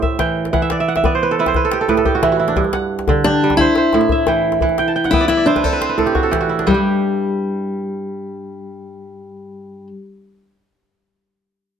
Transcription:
Already playing: kora A2 G4 C5
0.02 kora E5, djembe bass
0.19 kora E3 G5, djembe slap, djembe tone
0.37 djembe slap
0.45 djembe slap
0.53 kora E3 F#5, djembe slap, djembe bass
0.62 kora E5, djembe slap
0.70 kora D5, djembe slap
0.80 kora E5
0.88 kora F#5
0.96 kora E5, djembe slap
1.04 kora B3 D5, djembe tone, djembe bass
1.15 kora C5
1.23 kora B4
1.29 kora A4, djembe slap
1.39 kora E4 B4
1.46 kora C5, djembe slap, djembe tone
1.54 kora B4, djembe slap, djembe bass
1.65 kora A4
1.71 kora G4, djembe slap
1.81 kora A4
1.88 kora A2 B4, djembe slap, djembe tone
1.97 kora A4, djembe slap
2.05 kora G4, djembe bass
2.15 kora F#4
2.23 kora E3 E4, djembe slap, djembe tone
2.32 kora F#4
2.40 kora E4, djembe slap
2.48 kora D4, djembe slap
2.56 kora G2, djembe slap, djembe bass
2.64 djembe slap, djembe tone
2.73 kora F#5, djembe slap
2.99 djembe slap
3.08 kora D3, djembe tone, djembe bass
3.24 steel-string acoustic guitar D4, kora G4, djembe slap
3.44 kora G3
3.50 djembe slap, djembe tone
3.57 steel-string acoustic guitar E4, kora C5, djembe slap, djembe bass
3.75 kora C5, djembe slap
3.93 kora A2, djembe slap, djembe tone
4.01 djembe slap
4.09 kora E5, djembe bass
4.27 kora E3 G5, djembe slap, djembe tone
4.45 djembe slap
4.52 djembe slap
4.61 kora E3, djembe bass
4.69 djembe tone
4.78 kora G5, djembe slap
4.87 kora A5, djembe slap
4.96 kora G5
5.04 kora F#5, djembe slap
5.11 kora B3 E5, steel-string acoustic guitar E4, djembe tone, djembe bass
5.21 kora D5, djembe slap
5.28 steel-string acoustic guitar E4, kora E5, djembe slap
5.37 kora D5
5.46 steel-string acoustic guitar D4, kora E4 C5
5.56 kora B4, djembe slap, djembe tone
5.64 steel-string acoustic guitar C4, kora A4, djembe slap, djembe bass
5.73 kora B4
5.81 kora C5, djembe slap
5.89 kora B4
5.98 kora A2 A4, djembe slap, djembe tone
6.06 kora G4, djembe slap
6.15 kora F#4, djembe bass
6.23 kora A4
6.31 kora E3 G4, djembe slap, djembe tone
6.41 kora F#4
6.49 kora E4, djembe slap
6.59 kora D4, djembe slap
6.67 kora G2 G3, steel-string acoustic guitar G3, djembe bass
6.74 kora G4

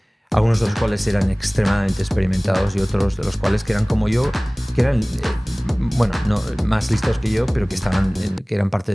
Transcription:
0.32 kick, closed hi-hat
0.43 fm bass G#1
0.54 fm bass G#1, open hi-hat
0.65 fm bass G#2, clap, closed hi-hat
0.77 kick, clap, closed hi-hat
0.88 fm bass G#1, closed hi-hat
0.99 fm bass G#1, open hi-hat
1.10 fm bass G#1, closed hi-hat
1.21 kick, closed hi-hat
1.32 fm bass G#1
1.44 fm bass G#1, open hi-hat
1.55 fm bass G#1, closed hi-hat
1.66 kick, clap, closed hi-hat
1.77 fm bass G#1
1.88 fm bass G#1, open hi-hat
2.00 fm bass G#1, closed hi-hat
2.11 kick, closed hi-hat
2.22 fm bass G#1
2.33 fm bass G#1, open hi-hat
2.44 fm bass G#2, closed hi-hat
2.56 kick, clap, closed hi-hat
2.67 fm bass G#1, closed hi-hat
2.78 fm bass G#1, open hi-hat
2.89 fm bass G#1, closed hi-hat
3.00 kick, closed hi-hat
3.12 fm bass G#1
3.23 fm bass G#1, open hi-hat
3.34 fm bass G#1, closed hi-hat
3.45 kick, clap, closed hi-hat
3.56 fm bass G#1
3.68 fm bass G#1, open hi-hat
3.79 fm bass G#1, closed hi-hat
3.90 kick, closed hi-hat
4.01 fm bass B1
4.12 fm bass B1, open hi-hat
4.24 fm bass F#1, clap, closed hi-hat
4.35 kick, clap, closed hi-hat
4.46 fm bass B1, closed hi-hat
4.57 fm bass B1, open hi-hat
4.68 fm bass B1, closed hi-hat
4.80 kick, closed hi-hat
4.91 fm bass B1
5.02 fm bass B1, open hi-hat
5.13 fm bass B1, closed hi-hat
5.24 kick, clap, closed hi-hat
5.35 fm bass B1
5.47 fm bass B1, open hi-hat
5.58 fm bass B1, closed hi-hat
5.69 kick, closed hi-hat
5.80 fm bass B1
5.91 fm bass B1, open hi-hat
6.03 fm bass F#1, closed hi-hat
6.14 kick, clap, closed hi-hat
6.25 fm bass B1, closed hi-hat
6.36 fm bass B1, open hi-hat
6.47 fm bass B1, closed hi-hat
6.59 kick, closed hi-hat
6.70 fm bass B1
6.81 fm bass B1, open hi-hat
6.92 fm bass B1, clap, closed hi-hat
7.03 kick, clap, closed hi-hat
7.15 fm bass B1
7.26 fm bass B1, open hi-hat
7.37 fm bass B1, closed hi-hat
7.48 kick, closed hi-hat
7.59 fm bass F#2
7.71 fm bass F#2, open hi-hat
7.82 fm bass F#1, clap, closed hi-hat
7.93 kick, clap, closed hi-hat
8.04 fm bass F#2, closed hi-hat
8.15 fm bass F#2, open hi-hat
8.27 fm bass F#2, closed hi-hat

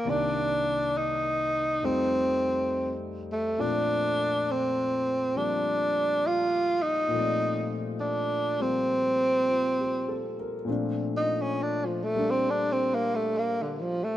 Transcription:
Already playing: tenor saxophone A#3
0.05 grand piano C2 C3 D#3 A#3 D5
0.10 tenor saxophone D4
0.97 tenor saxophone D#4
1.83 grand piano F2 F3 G3 A3 D#4, tenor saxophone C4
3.32 tenor saxophone A3
3.58 grand piano A#2 F3 A3 C4 D5, tenor saxophone D4
4.51 tenor saxophone C4
5.34 grand piano F3 G3 A#3 C4, tenor saxophone D4
6.27 tenor saxophone F4
6.82 tenor saxophone D#4
7.08 grand piano A#2 F3
7.14 grand piano A3 C4
7.19 grand piano D5
8.00 tenor saxophone D4
8.59 grand piano F3 G3 A#3 C4, tenor saxophone C4
9.49 grand piano F4
9.80 grand piano G4
10.09 grand piano A4
10.40 grand piano A#4
10.65 grand piano A#2 F3 A3 C4
10.70 grand piano D4
11.17 tenor saxophone D#4
11.41 tenor saxophone C#4
11.62 tenor saxophone D4
11.85 tenor saxophone F3
12.04 tenor saxophone A3
12.15 grand piano G3 A#3 D4
12.30 tenor saxophone C4
12.50 tenor saxophone D4
12.72 tenor saxophone C4
12.94 tenor saxophone A#3
13.15 tenor saxophone A3
13.38 tenor saxophone A#3
13.62 tenor saxophone D3
13.81 tenor saxophone F3
14.04 tenor saxophone A3

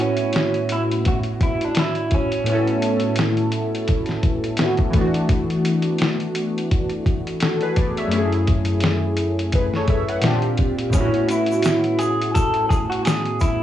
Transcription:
Already playing: synth keys A2 B3 C#4 E4 F#4
0.01 clean electric guitar C#4
0.17 closed hi-hat
0.33 snare, closed hi-hat
0.54 closed hi-hat
0.69 clean electric guitar E4, closed hi-hat
0.91 closed hi-hat
1.05 clean electric guitar F#4, kick, closed hi-hat
1.23 closed hi-hat
1.41 clean electric guitar E4, kick, closed hi-hat
1.61 clean electric guitar D4, closed hi-hat
1.75 snare, closed hi-hat
1.79 clean electric guitar E4
1.95 closed hi-hat
2.11 clean electric guitar C#4, kick, closed hi-hat
2.32 closed hi-hat
2.44 synth keys A2 B3, closed hi-hat
2.49 synth keys C#4 E4
2.55 synth keys A4
2.67 closed hi-hat
2.82 closed hi-hat
3.00 closed hi-hat
3.16 snare, closed hi-hat
3.37 closed hi-hat
3.52 closed hi-hat
3.75 closed hi-hat
3.88 kick, closed hi-hat
4.06 snare, closed hi-hat
4.23 kick, closed hi-hat
4.44 closed hi-hat
4.57 synth keys A2 B3, snare, closed hi-hat
4.61 synth keys C#4 E4 F#4
4.77 kick, closed hi-hat
4.90 synth keys E3 A3, kick, closed hi-hat
4.95 synth keys B3 D4
5.01 synth keys F#4
5.14 closed hi-hat
5.29 kick, closed hi-hat
5.50 closed hi-hat
5.65 closed hi-hat
5.82 closed hi-hat
5.99 snare, closed hi-hat
6.20 closed hi-hat
6.35 closed hi-hat
6.58 closed hi-hat
6.71 kick, closed hi-hat
6.89 closed hi-hat
7.06 kick, closed hi-hat
7.27 closed hi-hat
7.40 synth keys F#4 A4, snare, closed hi-hat
7.61 synth keys G#4 B4, closed hi-hat
7.76 synth keys B4 D5, kick, closed hi-hat
7.97 synth keys C#5 E5, closed hi-hat
8.07 synth keys F#2 A3
8.11 synth keys C#4 E4, closed hi-hat
8.18 synth keys G#4
8.32 closed hi-hat
8.47 kick, closed hi-hat
8.65 closed hi-hat
8.80 snare, closed hi-hat
9.17 closed hi-hat
9.39 closed hi-hat
9.52 synth keys G#4 B4, kick, closed hi-hat
9.74 synth keys A4 C#5, snare
9.88 synth keys C#5 E5, kick, closed hi-hat
10.09 synth keys F#5, closed hi-hat
10.22 synth keys A#2 C4 D4, snare, closed hi-hat
10.26 synth keys F4 G4
10.42 closed hi-hat
10.57 kick, closed hi-hat
10.79 closed hi-hat
10.90 synth keys A2 B3, kick, closed hi-hat, shaker
10.95 clean electric guitar C#4, synth keys C#4 E4
11.00 synth keys F#4
11.14 closed hi-hat
11.28 clean electric guitar E4, closed hi-hat, shaker
11.46 closed hi-hat
11.52 shaker
11.62 snare, closed hi-hat, shaker
11.84 closed hi-hat
11.99 clean electric guitar G#4, closed hi-hat, shaker
12.21 closed hi-hat
12.34 clean electric guitar A4, kick, closed hi-hat, shaker
12.54 closed hi-hat
12.69 clean electric guitar G#4, kick, closed hi-hat, shaker
12.90 clean electric guitar F#4, closed hi-hat
13.05 clean electric guitar G#4, snare, closed hi-hat, shaker
13.25 closed hi-hat
13.40 clean electric guitar E4, kick, closed hi-hat, shaker

